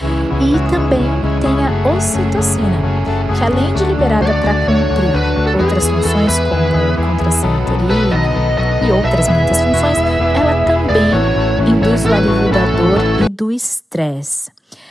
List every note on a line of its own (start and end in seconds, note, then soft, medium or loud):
0.00 0.23 C#2 medium
0.00 0.21 C#4 medium
0.00 0.22 E4 medium
0.00 0.22 G#4 loud
0.00 0.54 G#4 medium
0.08 0.31 C#3 medium
0.08 1.74 E3 medium
0.08 0.31 G#3 medium
0.08 0.32 C#4 medium
0.08 0.30 E4 loud
0.30 0.50 C#2 medium
0.30 0.42 B3 medium
0.30 0.45 C#4 medium
0.30 0.55 C#4 medium
0.30 0.45 E4 medium
0.30 0.54 E4 medium
0.30 0.46 G#4 medium
0.34 0.54 G#3 medium
0.42 0.99 C#4 soft
0.53 0.73 C#2 medium
0.53 0.99 C#3 loud
0.53 1.00 G#3 medium
0.53 0.68 C#4 medium
0.53 1.01 C#4 medium
0.53 0.68 E4 medium
0.53 1.01 E4 medium
0.53 0.66 F#4 medium
0.53 0.69 G#4 loud
0.66 1.44 G#4 medium
0.76 0.96 C#2 loud
0.76 1.23 G#3 medium
0.76 0.91 C#4 medium
0.76 0.91 E4 medium
0.76 0.91 G#4 loud
0.99 1.19 C#2 medium
0.99 1.23 C#3 medium
0.99 1.23 G#3 medium
0.99 1.14 C#4 medium
0.99 2.13 C#4 medium
0.99 1.22 C#4 medium
0.99 1.14 E4 medium
0.99 1.21 E4 medium
0.99 1.15 G#4 medium
1.22 1.42 C#2 medium
1.22 1.68 G#3 medium
1.22 1.44 G#3 soft
1.22 1.38 C#4 loud
1.22 1.45 C#4 medium
1.22 1.45 E4 medium
1.22 1.38 E4 loud
1.22 1.38 G#4 loud
1.43 1.65 C#2 medium
1.43 1.68 C#3 medium
1.43 1.69 G#3 medium
1.43 1.59 C#4 loud
1.43 1.68 C#4 loud
1.43 1.60 E4 loud
1.43 1.68 E4 medium
1.43 1.60 G#4 loud
1.43 1.94 G#4 medium
1.68 2.06 F#1 loud
1.68 1.91 F#3 medium
1.68 2.05 A3 loud
1.68 1.91 A3 medium
1.68 1.92 C#4 medium
1.68 2.06 F#4 medium
1.68 1.91 G#4 medium
1.68 2.06 G#4 loud
1.91 2.14 F#2 medium
1.91 2.15 C#3 medium
1.91 2.15 F#3 medium
1.91 2.60 A3 medium
1.91 2.15 A3 loud
1.91 2.14 C#4 medium
1.91 2.13 G#4 loud
2.13 2.34 F#1 medium
2.13 2.29 A3 medium
2.13 2.38 A3 medium
2.13 2.82 C#4 medium
2.13 2.38 C#4 medium
2.13 2.29 F#4 medium
2.13 2.38 G#4 medium
2.13 2.30 G#4 medium
2.18 2.37 F#3 medium
2.37 2.57 F#1 loud
2.37 2.84 F#2 medium
2.37 2.84 C#3 medium
2.37 2.83 F#3 medium
2.37 2.52 A3 medium
2.37 2.85 A3 medium
2.37 2.84 C#4 loud
2.37 2.52 F#4 medium
2.37 3.28 G#4 medium
2.37 2.53 G#4 loud
2.37 2.85 G#4 loud
2.60 2.80 F#1 loud
2.60 3.06 A3 medium
2.60 2.75 A3 medium
2.60 2.75 F#4 medium
2.60 2.76 G#4 medium
2.83 3.02 F#1 loud
2.83 3.07 F#3 medium
2.83 2.98 A3 medium
2.83 3.07 A3 medium
2.83 3.51 C#4 medium
2.83 3.06 C#4 medium
2.83 2.99 F#4 medium
2.83 2.99 G#4 medium
2.83 3.05 G#4 medium
3.06 3.26 F#1 medium
3.06 3.30 F#3 soft
3.06 3.74 A3 medium
3.06 3.22 A3 loud
3.06 3.30 A3 medium
3.06 3.30 C#4 medium
3.06 3.22 F#4 loud
3.06 3.30 G#4 medium
3.06 3.22 A4 loud
3.29 3.48 F#1 medium
3.29 3.53 F#2 medium
3.29 3.53 C#3 medium
3.29 3.53 F#3 medium
3.29 3.44 A3 loud
3.29 3.53 A3 loud
3.29 3.52 C#4 medium
3.29 3.45 F#4 loud
3.29 3.75 G#4 medium
3.29 3.45 G#4 loud
3.29 3.50 G#4 medium
3.51 3.71 F#1 loud
3.51 3.74 F#3 soft
3.51 3.68 A3 medium
3.51 3.74 A3 medium
3.51 3.80 C#4 medium
3.51 3.76 C#4 medium
3.51 3.68 F#4 medium
3.51 3.75 G#4 medium
3.51 3.68 G#4 medium
3.75 3.95 D2 loud
3.75 4.21 D3 medium
3.75 4.19 F#3 medium
3.75 4.66 A3 medium
3.75 4.21 A3 medium
3.75 3.90 D4 loud
3.75 5.58 D4 medium
3.75 4.22 D4 loud
3.75 4.20 F#4 medium
3.75 3.90 F#4 loud
3.75 4.22 F#4 medium
3.75 5.58 A4 medium
3.75 3.91 A4 loud
3.75 5.58 F#5 medium
3.75 5.58 A5 medium
3.98 4.18 D2 medium
3.98 4.43 D4 medium
3.98 4.13 D4 medium
3.98 4.13 F#4 medium
3.98 4.14 A4 medium
4.20 4.40 D2 loud
4.20 4.44 F#3 medium
4.20 4.45 A3 medium
4.20 4.36 D4 medium
4.20 4.45 D4 medium
4.20 4.89 F#4 medium
4.20 4.37 F#4 medium
4.20 4.37 A4 medium
4.20 4.68 D5 loud
4.25 4.43 F#4 medium
4.44 4.63 D2 loud
4.44 4.68 A3 soft
4.44 5.12 D4 medium
4.44 4.59 D4 medium
4.44 4.68 D4 soft
4.44 4.68 F#4 soft
4.44 4.60 F#4 medium
4.44 4.60 G#4 medium
4.67 4.86 D2 medium
4.67 5.14 D3 medium
4.67 5.12 F#3 medium
4.67 5.58 A3 medium
4.67 5.14 A3 medium
4.67 4.82 D4 loud
4.67 5.15 D4 medium
4.67 4.82 F#4 medium
4.67 5.15 F#4 medium
4.67 4.83 A4 loud
4.67 5.15 C#5 loud
4.90 5.10 D2 medium
4.90 5.05 D4 medium
4.90 5.35 F#4 medium
4.90 5.05 F#4 medium
4.90 5.06 G#4 medium
5.13 5.33 D2 medium
5.13 5.36 F#3 medium
5.13 5.37 A3 medium
5.13 5.28 D4 medium
5.13 5.64 D4 medium
5.13 5.36 D4 medium
5.13 5.28 F#4 medium
5.13 5.29 B4 medium
5.13 5.46 B4 medium
5.17 5.35 F#4 medium
5.36 5.56 D2 loud
5.36 5.60 A3 soft
5.36 5.51 D4 medium
5.36 5.60 D4 soft
5.36 5.59 F#4 soft
5.36 5.59 F#4 medium
5.36 5.51 F#4 medium
5.36 5.52 A4 medium
5.47 5.52 A4 medium
5.58 5.79 E2 loud
5.58 6.05 E3 medium
5.58 6.02 G#3 medium
5.58 6.51 B3 medium
5.58 6.04 B3 medium
5.58 5.74 E4 loud
5.58 6.05 E4 medium
5.58 6.04 G#4 medium
5.58 6.05 G#4 medium
5.58 5.74 G#4 medium
5.58 6.05 G#4 medium
5.58 7.41 B4 medium
5.58 5.75 B4 loud
5.58 7.41 E5 medium
5.58 7.41 G#5 medium
5.58 7.41 E6 medium
5.81 6.01 E2 loud
5.81 5.97 E4 medium
5.81 6.27 E4 medium
5.81 5.97 G#4 medium
5.81 5.97 C#5 medium
6.03 6.24 E2 loud
6.03 6.49 G#3 medium
6.03 6.50 B3 medium
6.03 6.19 E4 medium
6.03 6.50 E4 medium
6.03 6.17 F#4 medium
6.03 6.20 G#4 medium
6.03 6.50 G#4 medium
6.03 6.28 A4 medium
6.03 6.20 B4 medium
6.17 6.73 G#4 medium
6.28 6.48 E2 medium
6.28 6.43 E4 medium
6.28 6.96 E4 medium
6.28 6.43 G#4 medium
6.28 6.93 B4 medium
6.28 6.44 D5 medium
6.50 6.71 E2 loud
6.50 6.97 E3 medium
6.50 6.96 G#3 medium
6.50 6.97 B3 medium
6.50 7.70 B3 medium
6.50 6.97 E4 medium
6.50 6.66 E4 loud
6.50 6.98 G#4 medium
6.50 6.66 G#4 medium
6.50 6.67 B4 loud
6.74 6.94 E2 loud
6.74 6.89 E4 medium
6.74 7.19 G#4 medium
6.74 6.89 G#4 medium
6.74 6.90 B4 medium
6.97 7.17 E2 loud
6.97 7.20 G#3 medium
6.97 7.21 B3 medium
6.97 7.12 E4 medium
6.97 7.48 E4 medium
6.97 7.20 E4 medium
6.97 7.12 G#4 medium
6.97 7.18 G#4 medium
6.97 7.12 D5 loud
7.19 7.39 E2 loud
7.19 7.42 B3 soft
7.19 7.34 E4 medium
7.19 7.44 E4 medium
7.19 7.43 G#4 medium
7.19 7.35 G#4 medium
7.19 7.43 G#4 medium
7.19 7.35 B4 loud
7.42 7.63 B1 loud
7.42 7.89 B2 medium
7.42 7.89 D#3 medium
7.42 9.28 F#3 medium
7.42 7.86 F#3 medium
7.42 7.89 B3 medium
7.42 7.58 D#4 loud
7.42 7.89 D#4 loud
7.42 7.58 A4 loud
7.42 7.89 A4 medium
7.42 7.90 A4 medium
7.42 7.58 B4 loud
7.42 11.09 B4 medium
7.42 9.27 F#5 medium
7.42 9.26 A5 medium
7.42 9.26 D#6 medium
7.65 7.86 B1 medium
7.65 7.79 C#4 medium
7.65 7.81 D#4 medium
7.65 7.81 A4 medium
7.65 7.81 B4 loud
7.79 8.11 D#4 medium
7.88 8.09 B1 loud
7.88 8.34 F#3 medium
7.88 8.36 B3 medium
7.88 8.04 D#4 medium
7.88 8.35 D#4 medium
7.88 8.04 A4 medium
7.88 8.56 A4 medium
7.88 8.36 A4 medium
7.88 8.13 B4 medium
7.88 8.04 B4 medium
8.11 8.32 B1 loud
8.11 8.27 D#4 medium
8.11 8.80 D#4 medium
8.11 8.27 A4 medium
8.11 8.27 B4 medium
8.11 8.57 D#5 loud
8.34 8.55 B1 loud
8.34 8.81 B2 medium
8.34 8.82 D#3 medium
8.34 8.80 F#3 medium
8.34 9.26 B3 medium
8.34 8.82 B3 medium
8.34 8.49 D#4 loud
8.34 8.82 D#4 medium
8.34 8.50 A4 medium
8.34 8.82 A4 medium
8.34 8.50 B4 loud
8.58 8.78 B1 loud
8.58 8.73 D#4 medium
8.58 9.03 A4 medium
8.58 8.73 A4 medium
8.58 8.73 C#5 medium
8.58 9.04 D#5 loud
8.80 9.00 B1 loud
8.80 9.05 F#3 medium
8.80 9.05 B3 medium
8.80 8.96 D#4 medium
8.80 9.32 D#4 medium
8.80 9.04 D#4 medium
8.80 8.96 A4 medium
8.80 8.97 B4 medium
8.85 9.03 A4 medium
9.04 9.24 B1 medium
9.04 9.27 F#3 soft
9.04 9.27 B3 soft
9.04 9.19 D#4 medium
9.04 9.28 D#4 soft
9.04 9.27 A4 medium
9.04 9.19 A4 medium
9.04 9.20 B4 medium
9.04 10.85 E5 loud
9.27 9.47 E1 loud
9.27 10.17 E3 medium
9.27 9.71 G#3 medium
9.27 10.19 B3 medium
9.27 9.73 B3 medium
9.27 9.42 E4 loud
9.27 9.74 E4 medium
9.27 9.42 G#4 medium
9.27 9.73 G#4 medium
9.27 9.74 G#4 medium
9.27 9.43 B4 loud
9.27 11.11 E5 medium
9.27 11.11 G#5 medium
9.27 11.11 E6 medium
9.51 9.70 E1 loud
9.51 9.63 D4 medium
9.51 9.65 E4 medium
9.51 9.66 G#4 medium
9.51 9.66 B4 medium
9.63 9.96 E4 medium
9.72 9.93 E1 loud
9.72 10.18 G#3 medium
9.72 10.18 B3 medium
9.72 10.20 E4 medium
9.72 9.89 E4 medium
9.72 9.86 F#4 medium
9.72 9.89 G#4 medium
9.72 10.19 G#4 medium
9.72 9.89 B4 loud
9.86 10.42 G#4 medium
9.96 10.16 E1 loud
9.96 10.11 E4 medium
9.96 10.66 E4 medium
9.96 10.12 G#4 medium
9.96 10.12 B4 loud
10.18 10.38 E1 loud
10.18 11.16 E3 medium
10.18 10.64 G#3 medium
10.18 10.65 B3 loud
10.18 11.17 B3 medium
10.18 10.67 E4 loud
10.18 10.35 E4 loud
10.18 10.66 G#4 loud
10.18 10.35 G#4 loud
10.18 10.35 D5 loud
10.43 10.62 E1 loud
10.43 10.58 E4 loud
10.43 10.88 G#4 medium
10.43 10.58 G#4 medium
10.43 10.59 D5 loud
10.65 10.85 E1 medium
10.65 11.12 G#3 medium
10.65 11.12 B3 medium
10.65 11.58 E4 medium
10.65 10.81 E4 loud
10.65 11.15 E4 medium
10.65 10.81 G#4 medium
10.65 11.13 G#4 medium
10.65 10.82 B4 loud
10.89 11.08 E1 loud
10.89 11.04 E4 medium
10.89 11.12 G#4 medium
10.89 11.05 G#4 medium
10.89 11.05 B4 loud
10.89 11.13 D5 loud
11.12 11.31 A1 loud
11.12 11.35 A2 medium
11.12 12.96 E3 medium
11.12 11.36 F#3 medium
11.12 11.27 C#4 loud
11.12 11.36 C#4 medium
11.12 11.28 E4 medium
11.12 11.35 E4 medium
11.12 12.27 F#4 medium
11.12 11.28 F#4 medium
11.12 13.28 A4 medium
11.12 11.28 A4 loud
11.12 11.56 C#5 loud
11.12 13.28 E5 medium
11.12 13.28 F#5 medium
11.12 13.28 C#6 medium
11.35 11.54 A1 medium
11.35 11.59 F#3 soft
11.35 11.81 A3 medium
11.35 11.51 C#4 loud
11.35 11.59 C#4 medium
11.35 11.59 E4 medium
11.35 11.51 E4 medium
11.35 11.51 F#4 medium
11.35 11.51 A4 loud
11.58 11.77 A1 loud
11.58 11.81 A2 medium
11.58 11.82 F#3 medium
11.58 12.04 C#4 medium
11.58 11.73 C#4 medium
11.58 11.81 C#4 medium
11.58 11.74 E4 medium
11.58 11.80 E4 medium
11.58 11.74 F#4 medium
11.58 11.74 G#4 medium
11.81 12.00 A1 loud
11.81 12.05 F#3 soft
11.81 12.74 A3 medium
11.81 11.96 C#4 medium
11.81 12.05 C#4 soft
11.81 12.05 E4 medium
11.81 11.96 E4 medium
11.81 11.96 F#4 medium
11.81 11.97 A4 medium
11.81 11.89 C#5 loud
12.05 12.23 A1 loud
12.05 12.51 A2 medium
12.05 12.53 F#3 medium
12.05 12.17 B3 medium
12.05 12.19 C#4 medium
12.05 12.52 C#4 loud
12.05 12.20 E4 medium
12.05 12.52 E4 loud
12.05 12.20 F#4 medium
12.05 12.20 A4 medium
12.05 12.48 B4 loud
12.17 12.50 C#4 medium
12.28 12.47 A1 loud
12.28 12.42 C#4 medium
12.28 12.43 E4 medium
12.28 12.97 F#4 medium
12.28 12.43 F#4 medium
12.28 12.43 A4 medium
12.51 12.69 A1 medium
12.51 12.97 A2 medium
12.51 12.99 F#3 medium
12.51 12.65 C#4 loud
12.51 13.28 C#4 medium
12.51 12.98 C#4 medium
12.51 12.65 E4 medium
12.51 12.66 F#4 medium
12.51 12.96 A4 loud
12.51 12.66 B4 loud
12.55 12.99 E4 medium
12.74 12.93 A1 loud
12.74 13.20 A3 medium
12.74 12.89 C#4 medium
12.74 12.89 E4 medium
12.74 12.89 F#4 medium
12.74 12.89 A4 medium
12.96 13.15 A1 loud
12.96 13.28 A2 medium
12.96 13.28 E3 medium
12.96 13.28 F#3 medium
12.96 13.11 C#4 loud
12.96 13.28 C#4 medium
12.96 13.12 E4 medium
12.96 13.28 F#4 medium
12.96 13.12 F#4 loud
12.96 13.21 A4 medium
12.96 13.12 A4 loud
13.01 13.28 E4 medium
13.20 13.28 A1 loud
13.20 13.28 A3 medium
13.20 13.28 C#4 loud
13.20 13.28 E4 medium
13.20 13.28 F#4 medium
13.20 13.28 G#4 loud
13.20 13.28 B4 medium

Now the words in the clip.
E também tem a ocitocina, que além de liberada para cumprir outras funções como contração uterina e outras muitas funções, ela também induz o alívio da dor e do estresse.